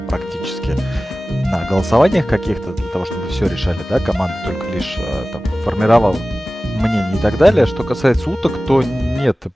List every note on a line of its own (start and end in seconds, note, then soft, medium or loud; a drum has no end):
0.09 0.37 F2 medium
0.09 0.28 G3 medium
0.09 0.28 C4 medium
0.09 0.27 D#4 medium
0.09 0.27 A#4 medium
0.09 0.80 A#4 medium
0.09 kick loud
0.09 ride medium
0.28 muted clean electric guitar stroke soft
0.40 1.00 G3 medium
0.40 0.62 G3 medium
0.40 0.61 C4 medium
0.40 1.01 D#4 medium
0.40 0.60 D#4 medium
0.40 1.00 F4 medium
0.40 1.01 A#4 medium
0.40 hi-hat pedal medium
0.40 ride medium
0.44 0.60 A#4 medium
0.61 0.90 C2 medium
0.61 muted clean electric guitar stroke soft
0.61 ride soft
0.77 1.45 D#5 medium
0.77 snare medium
0.77 ride medium
0.95 1.08 F3 medium
0.95 muted clean electric guitar stroke soft
0.95 kick medium
1.10 1.28 G3 soft
1.10 1.27 C4 soft
1.10 1.27 D#4 medium
1.10 1.27 A#4 medium
1.10 muted upright bass stroke soft
1.10 hi-hat pedal medium
1.10 ride soft
1.28 1.42 C2 medium
1.28 1.39 G3 medium
1.28 1.39 D#4 medium
1.28 1.39 F4 medium
1.28 1.39 A#4 medium
1.28 muted clean electric guitar stroke soft
1.28 ride soft
1.43 1.80 F5 medium
1.43 muted clean electric guitar stroke soft
1.43 kick medium
1.43 ride medium
1.61 1.76 G3 soft
1.61 1.76 C4 soft
1.61 1.76 D#4 medium
1.61 1.77 A#4 medium
1.61 muted upright bass stroke soft
1.76 2.04 D#2 medium
1.76 2.11 G3 medium
1.76 2.11 D#4 medium
1.76 2.11 F4 medium
1.76 2.12 A#4 medium
1.76 2.14 D#5 medium
1.76 muted clean electric guitar stroke soft
1.76 hi-hat pedal medium
1.76 ride medium
1.95 2.09 C4 soft
1.95 2.10 D#4 soft
1.95 2.10 A#4 soft
1.95 ride soft
2.10 2.26 A#2 medium
2.10 2.29 G3 soft
2.10 2.29 C4 soft
2.10 2.29 D#4 soft
2.10 2.28 A#4 soft
2.10 2.63 A#4 medium
2.10 snare medium
2.10 ride medium
2.28 2.85 G3 medium
2.28 2.85 D#4 medium
2.28 2.85 F4 medium
2.28 2.86 A#4 medium
2.28 muted upright bass stroke soft
2.28 kick medium
2.44 2.60 F2 medium
2.44 muted clean electric guitar stroke soft
2.44 hi-hat pedal medium
2.44 ride medium
2.63 snare soft
2.63 ride medium
2.77 3.20 F2 medium
2.77 3.42 A#4 medium
2.77 kick loud
2.77 ride medium
2.96 muted clean electric guitar stroke soft
3.10 3.29 G3 medium
3.10 3.69 G3 medium
3.10 3.27 C4 medium
3.10 3.69 D#4 medium
3.10 3.27 D#4 medium
3.10 3.70 F4 medium
3.10 3.27 A#4 medium
3.10 3.70 A#4 medium
3.10 hi-hat pedal medium
3.10 ride soft
3.29 3.56 C2 medium
3.29 ride medium
3.45 4.16 D#5 medium
3.45 snare loud
3.45 ride medium
3.62 3.76 F2 medium
3.62 muted clean electric guitar stroke soft
3.62 kick medium
3.77 3.96 G3 soft
3.77 3.95 C4 medium
3.77 3.95 D#4 medium
3.77 3.94 A#4 medium
3.77 hi-hat pedal medium
3.77 ride medium
3.95 4.36 F2 medium
3.95 4.07 G3 medium
3.95 4.06 D#4 medium
3.95 4.07 F4 soft
3.95 4.07 A#4 medium
3.95 muted clean electric guitar stroke soft
3.95 kick medium
3.95 ride soft
4.11 muted clean electric guitar stroke soft
4.11 kick medium
4.11 ride medium
4.15 4.50 F5 medium
4.29 4.43 G3 soft
4.29 4.43 C4 soft
4.29 4.44 D#4 medium
4.29 4.44 A#4 medium
4.43 4.60 D#2 medium
4.43 4.79 G3 medium
4.43 4.79 D#4 medium
4.43 4.80 F4 medium
4.43 4.80 A#4 medium
4.43 muted clean electric guitar stroke soft
4.43 hi-hat pedal medium
4.43 ride medium
4.48 4.80 C5 medium
4.62 4.76 C4 soft
4.62 4.77 D#4 soft
4.62 4.77 A#4 soft
4.62 muted upright bass stroke soft
4.62 ride medium
4.77 5.05 D#3 medium
4.77 4.96 G3 soft
4.77 4.94 C4 soft
4.77 4.94 D#4 medium
4.77 4.93 A#4 medium
4.77 snare medium
4.77 ride medium
4.82 5.29 D#5 medium
4.95 5.46 G3 medium
4.95 5.46 D#4 medium
4.95 5.46 F4 medium
4.95 5.46 A#4 medium
4.95 muted clean electric guitar stroke soft
4.95 kick medium
5.11 5.27 F3 medium
5.11 muted clean electric guitar stroke soft
5.11 hi-hat pedal medium
5.11 ride medium
5.44 5.73 D#2 medium
5.44 5.63 G#3 medium
5.44 5.62 C#4 medium
5.44 5.62 F4 medium
5.44 5.61 A#4 medium
5.44 kick loud
5.44 ride medium
5.49 6.16 A#4 medium
5.63 muted clean electric guitar stroke soft
5.77 6.37 F3 medium
5.77 5.97 G#3 medium
5.77 6.37 C#4 medium
5.77 5.96 C#4 medium
5.77 6.37 D#4 medium
5.77 5.95 F4 medium
5.77 6.37 G#4 medium
5.77 5.95 A#4 medium
5.77 hi-hat pedal medium
5.77 ride soft
5.96 6.24 A#1 medium
5.96 muted clean electric guitar stroke soft
5.96 ride medium
6.13 6.80 D#5 medium
6.13 snare loud
6.13 ride medium
6.30 6.44 D#3 medium
6.30 muted clean electric guitar stroke soft
6.30 kick medium
6.46 6.65 G#3 soft
6.46 6.63 C#4 medium
6.46 6.63 F4 medium
6.46 6.63 A#4 medium
6.46 muted upright bass stroke soft
6.46 hi-hat pedal medium
6.46 ride medium
6.63 6.77 A#1 medium
6.63 6.75 F3 medium
6.63 6.75 C#4 medium
6.63 6.75 D#4 medium
6.63 6.75 F4 medium
6.63 muted clean electric guitar stroke soft
6.63 ride medium
6.80 7.12 F5 medium
6.80 muted clean electric guitar stroke soft
6.80 kick medium
6.80 ride medium
6.97 7.12 G#3 medium
6.97 7.13 C#4 medium
6.97 7.13 F4 medium
6.97 7.13 A#4 medium
6.97 muted upright bass stroke soft
7.12 7.41 C#2 medium
7.12 7.48 F3 medium
7.12 7.47 C#4 medium
7.12 7.48 D#4 medium
7.12 7.48 G#4 loud
7.12 7.46 D#5 medium
7.12 muted clean electric guitar stroke soft
7.12 hi-hat pedal medium
7.12 ride soft
7.32 7.46 C#4 soft
7.32 7.46 F4 soft
7.32 7.47 A#4 medium
7.32 ride soft
7.47 7.61 G2 medium
7.47 7.65 G#3 soft
7.47 7.65 C#4 soft
7.47 7.65 F4 medium
7.47 7.96 A#4 medium
7.47 7.64 A#4 medium
7.47 snare medium
7.47 ride medium
7.64 8.21 F3 medium
7.64 8.21 C#4 medium
7.64 8.21 D#4 medium
7.64 8.22 G#4 medium
7.64 muted upright bass stroke soft
7.64 muted clean electric guitar stroke soft
7.64 kick medium
7.80 7.95 D#2 medium
7.80 muted clean electric guitar stroke soft
7.80 hi-hat pedal medium
7.80 ride medium
7.98 ride medium
8.14 8.56 D#2 medium
8.14 8.85 A#4 medium
8.14 kick loud
8.14 ride medium
8.32 muted clean electric guitar stroke soft
8.48 9.06 F3 medium
8.48 8.66 G#3 medium
8.48 8.66 C#4 medium
8.48 9.07 C#4 medium
8.48 9.07 D#4 medium
8.48 8.66 F4 medium
8.48 9.07 G4 medium
8.48 8.65 A#4 medium
8.48 hi-hat pedal medium
8.48 ride soft
8.66 8.93 A#1 medium
8.66 muted clean electric guitar stroke soft
8.66 ride medium
8.82 9.19 D#5 medium
8.82 snare loud
8.82 ride medium
9.00 9.12 D#2 medium
9.00 muted clean electric guitar stroke soft
9.00 kick medium
9.15 9.25 G#3 soft
9.15 9.25 C#4 medium
9.15 9.25 F4 medium
9.15 9.25 A#4 medium
9.15 9.25 F5 medium
9.15 hi-hat pedal medium
9.15 ride medium